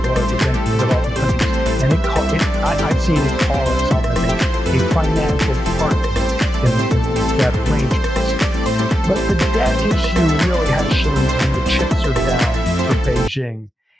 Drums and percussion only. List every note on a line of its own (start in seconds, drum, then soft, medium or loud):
0.04 cross-stick medium
0.04 closed hi-hat soft
0.04 cabasa soft
0.16 cross-stick medium
0.16 open hi-hat loud
0.28 closed hi-hat soft
0.28 cabasa medium
0.41 kick loud
0.41 clap loud
0.41 closed hi-hat medium
0.41 cabasa medium
0.54 closed hi-hat soft
0.54 cabasa soft
0.66 open hi-hat loud
0.79 closed hi-hat soft
0.79 cabasa medium
0.91 kick loud
0.91 clap soft
0.91 closed hi-hat medium
0.91 cabasa medium
1.03 closed hi-hat soft
1.03 cabasa soft
1.16 open hi-hat loud
1.29 kick medium
1.29 closed hi-hat soft
1.29 cabasa medium
1.41 kick loud
1.41 clap loud
1.41 closed hi-hat medium
1.41 cabasa medium
1.53 closed hi-hat soft
1.53 cabasa soft
1.66 open hi-hat loud
1.79 closed hi-hat soft
1.79 cabasa medium
1.90 kick loud
1.90 closed hi-hat medium
1.90 cabasa medium
2.03 cross-stick medium
2.03 closed hi-hat soft
2.03 cabasa soft
2.16 cross-stick medium
2.16 open hi-hat loud
2.29 closed hi-hat soft
2.29 cabasa medium
2.41 kick loud
2.41 clap loud
2.41 closed hi-hat medium
2.41 cabasa medium
2.54 closed hi-hat soft
2.54 cabasa soft
2.66 open hi-hat loud
2.78 closed hi-hat soft
2.78 cabasa medium
2.91 kick loud
2.91 closed hi-hat medium
2.91 cabasa medium
3.03 closed hi-hat soft
3.03 cabasa soft
3.16 open hi-hat loud
3.29 closed hi-hat soft
3.29 cabasa medium
3.41 kick loud
3.41 clap loud
3.41 closed hi-hat medium
3.41 cabasa medium
3.54 kick medium
3.54 closed hi-hat soft
3.54 cabasa soft
3.66 open hi-hat loud
3.79 closed hi-hat soft
3.79 cabasa medium
3.91 kick loud
3.91 closed hi-hat medium
3.91 cabasa medium
4.04 cross-stick medium
4.04 closed hi-hat soft
4.04 cabasa soft
4.16 cross-stick medium
4.16 open hi-hat loud
4.29 closed hi-hat soft
4.29 cabasa medium
4.40 kick loud
4.40 clap loud
4.40 closed hi-hat medium
4.40 cabasa medium
4.54 closed hi-hat soft
4.54 cabasa soft
4.66 open hi-hat loud
4.79 closed hi-hat soft
4.79 cabasa medium
4.91 kick loud
4.91 clap soft
4.91 closed hi-hat medium
4.91 cabasa medium
5.03 closed hi-hat soft
5.03 cabasa soft
5.16 open hi-hat loud
5.29 kick medium
5.29 closed hi-hat soft
5.29 cabasa medium
5.41 kick loud
5.41 clap loud
5.41 closed hi-hat medium
5.41 cabasa medium
5.54 closed hi-hat soft
5.54 cabasa soft
5.66 open hi-hat loud
5.79 closed hi-hat soft
5.79 cabasa medium
5.91 kick loud
5.91 closed hi-hat medium
5.91 cabasa medium
6.03 cross-stick medium
6.03 closed hi-hat soft
6.03 cabasa soft
6.16 cross-stick medium
6.16 open hi-hat loud
6.29 closed hi-hat soft
6.29 cabasa medium
6.41 kick loud
6.41 clap loud
6.41 closed hi-hat medium
6.41 cabasa medium
6.54 closed hi-hat soft
6.54 cabasa soft
6.66 open hi-hat loud
6.79 closed hi-hat soft
6.79 cabasa medium
6.91 kick loud
6.91 closed hi-hat medium
6.91 cabasa medium
7.03 closed hi-hat soft
7.03 cabasa soft
7.16 open hi-hat loud
7.29 closed hi-hat soft
7.29 cabasa medium
7.41 kick loud
7.41 clap loud
7.41 closed hi-hat medium
7.41 cabasa medium
7.53 kick medium
7.53 closed hi-hat soft
7.53 cabasa soft
7.66 open hi-hat loud
7.79 closed hi-hat soft
7.79 cabasa medium
7.91 kick loud
7.91 closed hi-hat medium
7.91 cabasa medium
8.04 cross-stick medium
8.04 closed hi-hat soft
8.04 cabasa soft
8.16 cross-stick medium
8.16 open hi-hat loud
8.29 closed hi-hat soft
8.29 cabasa medium
8.41 kick loud
8.41 clap loud
8.41 closed hi-hat medium
8.41 cabasa medium
8.54 closed hi-hat soft
8.54 cabasa soft
8.66 open hi-hat loud
8.79 closed hi-hat soft
8.79 cabasa medium
8.91 kick loud
8.91 clap soft
8.91 closed hi-hat medium
8.91 cabasa medium
9.04 closed hi-hat soft
9.04 cabasa soft
9.16 open hi-hat loud
9.29 kick medium
9.29 closed hi-hat soft
9.29 cabasa medium
9.41 kick loud
9.41 clap loud
9.41 closed hi-hat medium
9.41 cabasa medium
9.53 closed hi-hat soft
9.53 cabasa soft
9.66 open hi-hat loud
9.79 closed hi-hat soft
9.79 cabasa medium
9.91 kick loud
9.91 closed hi-hat medium
9.91 cabasa medium
10.04 cross-stick medium
10.04 closed hi-hat soft
10.04 cabasa soft
10.16 cross-stick medium
10.16 open hi-hat loud
10.29 closed hi-hat soft
10.29 cabasa medium
10.41 kick loud
10.41 clap loud
10.41 closed hi-hat medium
10.41 cabasa medium
10.54 closed hi-hat soft
10.54 cabasa soft
10.66 open hi-hat loud
10.79 closed hi-hat soft
10.79 cabasa medium
10.91 kick loud
10.91 closed hi-hat medium
10.91 cabasa medium
11.04 closed hi-hat soft
11.04 cabasa soft
11.16 open hi-hat loud
11.29 closed hi-hat soft
11.29 cabasa medium
11.41 kick loud
11.41 clap loud
11.41 closed hi-hat medium
11.41 cabasa medium
11.54 kick medium
11.54 closed hi-hat soft
11.54 cabasa soft
11.66 open hi-hat loud
11.79 closed hi-hat soft
11.79 cabasa medium
11.91 kick loud
11.91 closed hi-hat medium
11.91 cabasa medium
12.04 cross-stick medium
12.04 closed hi-hat soft
12.04 cabasa soft
12.16 cross-stick medium
12.16 open hi-hat loud
12.29 closed hi-hat soft
12.29 cabasa medium
12.41 kick loud
12.41 clap loud
12.41 closed hi-hat medium
12.41 cabasa medium
12.54 closed hi-hat soft
12.54 cabasa soft
12.66 open hi-hat loud
12.79 closed hi-hat soft
12.79 cabasa medium
12.91 kick loud
12.91 clap soft
12.91 closed hi-hat medium
12.91 cabasa medium
13.04 closed hi-hat soft
13.04 cabasa soft
13.16 open hi-hat loud